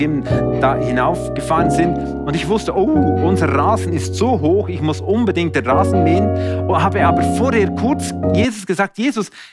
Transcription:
Already playing: A#1 A#3 C#4 F#4 F#5 G#5
0.26 B1 D#5
0.31 G#3 B3 F#4 D5
0.74 D#5
1.57 C#2 G#3 B3 D4 F5
2.94 F#2 F#3 A#3 C#4 F#5
5.71 F#2 F#3 A#3 C#4 C#5
5.93 F5
6.15 D#5
6.99 F2 G#3 B3 C#4 F5
8.23 F#2 F#3 A#3 C#4 D#5

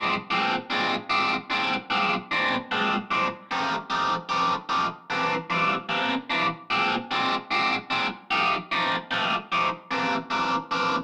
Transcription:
Already playing: A#2 G#3 C4 D4
0.30 A#2 G#3 C4 D4
0.70 A#2 G#3 C4 D4
1.10 A#2 G#3 C4 D4
1.50 A#2 G#3 C4 D4
1.90 A#2 G#3 C4 D4
2.31 A#2 G#3 C4 D4
2.71 A#2 G#3 C4 D4
3.11 A#2 G#3 C4 D4
3.51 F3 A3 D#4 G4
3.90 F3 A3 D#4 G4
4.29 F3 A3 D#4 G4
4.69 F3 A3 D#4 G4
5.10 C3 E3 A#3 D4
5.50 C3 E3 A#3 D4
5.89 C3 E3 A#3 D4
6.30 C3 E3 A#3 D4
6.70 A#2 G#3 C4 D4
7.11 A#2 G#3 C4 D4
7.51 A#2 G#3 C4 D4
7.90 A#2 G#3 C4 D4
8.31 F3 A3 D#4 G4
8.72 F3 A3 D#4 G4
9.11 F3 A3 D#4 G4
9.52 F3 A3 D#4 G4
9.91 C3 E3 A#3 D4
10.30 C3 E3 A#3 D4
10.71 C3 E3 A#3 D4

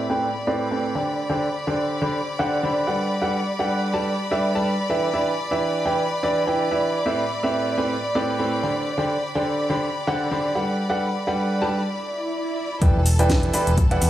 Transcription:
Already playing: D5 B5, downlifter
0.10 A2 C4 G4 A4 B4 G5
0.47 A2 C4 G4 A4 B4 D5
0.71 A2 C4 G4 A4 B4 G5
0.95 D3 D4 G4 A4 C5 G5
1.30 D3 D4 G4 A4 C5 G5
1.67 D3 D4 G4 A4 C5 G5
2.02 D3 D4 G4 A4 C5 B5
2.39 D3 D4 G4 A4 C5 F#5
2.63 D3 D4 G4 A4 C5 B5
2.87 G3 D4 G4 A4 B4 F#5
3.22 G3 D4 G4 A4 B4 F#5
3.59 G3 D4 G4 A4 B4 F#5
3.94 G3 D4 G4 A4 B4 A5
4.31 G3 D4 G4 A4 B4 E5
4.55 G3 D4 G4 A4 B4 A5
4.90 E3 D4 G4 A4 B4 E5
5.14 E3 D4 E4 G4 B4 E5
5.51 E3 D4 E4 G4 B4 E5
5.85 E3 D4 E4 G4 B4 G5
6.23 E3 D4 E4 G4 B4 D5
6.47 E3 D4 E4 G4 B4 G5
6.71 E3 D4 E4 G4 B4 E5
7.06 A2 C4 G4 A4 B4 E5
7.43 A2 C4 G4 A4 B4 E5
7.78 A2 C4 G4 A4 B4 G5
8.15 A2 C4 G4 A4 B4 D5
8.39 A2 C4 G4 A4 B4 G5
8.63 D3 D4 G4 A4 C5 G5
8.98 D3 D4 G4 A4 C5 G5
9.35 D3 D4 G4 A4 C5 G5
9.70 D3 D4 G4 A4 C5 B5
10.07 D3 D4 G4 A4 C5 F#5
10.31 D3 D4 G4 A4 C5 B5
10.55 G3 D4 G4 A4 B4 F#5
10.90 G3 D4 G4 A4 B4 F#5
11.27 G3 D4 G4 A4 B4 F#5
11.62 G3 D4 G4 A4 B4 A5
11.86 swell
12.82 E1 E3 E4 G4 A4 B4 D5 G5 A5, kick, closed hi-hat, shaker
12.95 E1
13.06 open hi-hat, shaker
13.19 E3 E4 G4 B4 D5 G5, closed hi-hat, shaker
13.30 kick, snare, closed hi-hat, shaker
13.43 closed hi-hat
13.54 E3 E4 G4 B4 D5 B5, open hi-hat, shaker
13.67 E1, closed hi-hat, shaker
13.78 kick, closed hi-hat, shaker
13.91 E3 E4 G4 B4 D5 F#5, closed hi-hat
14.02 E2, open hi-hat, shaker

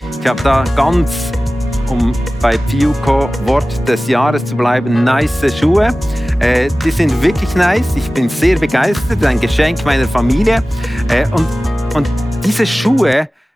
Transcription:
Already playing: C#3 D#3 A#3 D#4 F#4 C#5
0.00 shaker
0.13 shaker
0.26 C#5, shaker
0.39 C#2 D#5 A#5, kick, clap, high agogo, shaker
0.53 C#5, mid tom, shaker
0.66 A#1 A#2 G#3 A#3 F4 G#4 C#5 F5, kick, cross-stick, snare, open hi-hat, shaker
0.80 high agogo, shaker
0.93 A#1, kick, shaker
1.07 shaker
1.19 shaker
1.33 A#1, cross-stick, high agogo, shaker
1.46 kick, shaker
1.60 shaker
1.73 F1, high agogo, shaker
1.87 shaker
2.00 F#1, kick, shaker
2.14 G#1, high agogo, shaker
2.27 cross-stick, shaker
2.41 G#1, shaker
2.53 kick, clap, high agogo, shaker
2.68 mid tom, shaker
2.80 A#2 A#3 G#4 C#5, kick, open hi-hat, shaker
2.94 high agogo, shaker
3.07 A#1 A#2 A#3 G#4 A#4, kick, shaker
3.21 shaker
3.34 cross-stick, shaker
3.48 A#1, cross-stick, snare, high agogo, shaker
3.61 kick, low woodblock, shaker
3.75 shaker
3.87 cross-stick, high agogo, shaker
4.01 shaker
4.94 A#2 A#3 G#4 C#5
5.21 D#2 D#3 F#3 A#3 D#4 F#4 C#5, kick, shaker
5.35 shaker
5.48 shaker
5.62 D#2, cross-stick, high agogo, shaker
5.75 kick, shaker
5.89 shaker
6.02 G#1, high agogo, shaker
6.16 shaker
6.28 A#1, kick, shaker
6.42 C#2, high agogo, shaker
6.55 cross-stick, shaker
6.69 C#2, shaker
6.82 kick, clap, high agogo, shaker
6.96 mid tom, shaker
7.08 D#3 A#3 F#4 G#4, kick, open hi-hat, shaker
7.23 high agogo, shaker
7.35 D#2 D#3 G#3 A#3 F#4 D#5, kick, shaker
7.49 shaker
7.62 shaker
7.76 D#2, cross-stick, high agogo, shaker
7.89 kick, shaker
8.03 shaker
8.16 cross-stick, shaker
8.30 shaker
8.43 kick, shaker
8.56 cross-stick, high agogo, shaker
8.70 shaker
8.84 shaker
8.96 C#2, kick, clap, high agogo, shaker
9.10 mid tom, shaker
9.23 A#1 A#2 A#3 F4 G#4 C#5, kick, cross-stick, snare, open hi-hat, shaker
9.37 high agogo, shaker
9.50 A#1, kick, shaker
9.64 shaker
9.77 shaker
9.91 A#1, cross-stick, high agogo, shaker
10.03 kick, shaker
10.18 shaker
10.30 F1, high agogo, shaker
10.44 shaker
10.57 G#1, kick, shaker
10.71 A#1, high agogo, shaker
10.84 cross-stick, shaker
10.98 A#1, shaker
11.11 kick, clap, high agogo, shaker
11.25 mid tom, shaker
11.37 A#2 A#3 G#4 C5, kick, open hi-hat, shaker
11.51 high agogo, shaker
11.64 A#1 A#2 A#3 G#4 D#5, shaker
11.78 shaker
11.91 cross-stick, shaker
12.05 A#1, cross-stick, snare, high agogo, shaker
12.18 low woodblock, shaker
12.32 shaker
12.44 cross-stick, shaker
12.58 shaker
12.71 shaker
12.85 cross-stick, high agogo, shaker
12.98 shaker

